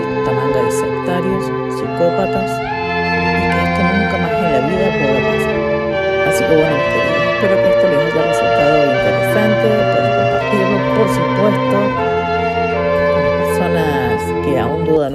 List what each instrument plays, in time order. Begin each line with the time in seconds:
Already playing: cello C3, violin A4 C5
0.08 viola A4
0.93 viola G4
1.85 viola A4, violin F5
2.70 cello F2, violin F4 A5, viola A4
3.12 viola A#4
3.50 viola C5, violin G5
3.90 viola A#4
4.28 cello D2, violin A4 F5, viola A4
4.67 violin E5
5.10 viola G4
5.52 viola F4, violin D5
5.93 cello A#2, viola G4, violin D5 G5
6.34 viola A#4
6.68 viola C5, violin E5
7.08 viola D5
7.44 viola A#4, violin D5
8.19 violin F5
8.93 cello B2, viola G4, violin G5
9.30 viola F4
9.67 viola G4, violin F5
10.05 viola G#4
10.41 cello C3, violin A#4 E5, viola C5
10.78 violin D5
11.56 violin C5
11.97 cello F2, viola A4, violin A4 F5
12.37 viola A#4
12.74 viola C5, violin D5
13.50 viola A4, violin C5
14.28 viola F4
14.66 viola A4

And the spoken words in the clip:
esta manga de sectarios, psicópatas y que esto nunca más en la vida vuelva a pasar. Así que bueno, mis queridos, espero que esto les haya resultado interesante, puedan compartirlo, por supuesto, con las personas que aún dudan